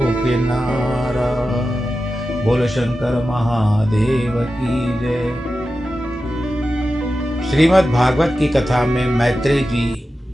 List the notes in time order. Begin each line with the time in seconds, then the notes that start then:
Already playing: F#1 F#2 A3 E4 F#4 A4 C#5
0.67 A3 C#4 F#4 A4 C#5
1.47 G#1 G#2 B3 D5
2.28 B3 E4 D5
3.08 B3 E4 D5
3.87 A1 A2 C#4 B4
4.07 C#5
4.27 E5
4.47 A5
4.66 B3 E4 C#5 E5
4.86 C#5
5.07 E4 B4
5.26 C#5
5.45 B3 E4 F#4 C#5 E5
5.66 D4 A5
5.85 E4 E5
6.04 C#5
6.23 B1 D4 B4
6.43 D5
6.62 F#5
6.81 D5
7.00 B3 D4 B4
7.20 D5
7.39 E4 F#5
7.59 D5
7.78 B3 D4 F#4 B4
7.97 D5
8.17 D4 F#5
8.36 D5
8.56 F#1 F#2 F#4 A4
8.76 C#5
8.96 E5
9.14 F#5
9.33 A3 E4 C#5 E5
9.37 E4
9.54 C#5
9.72 A4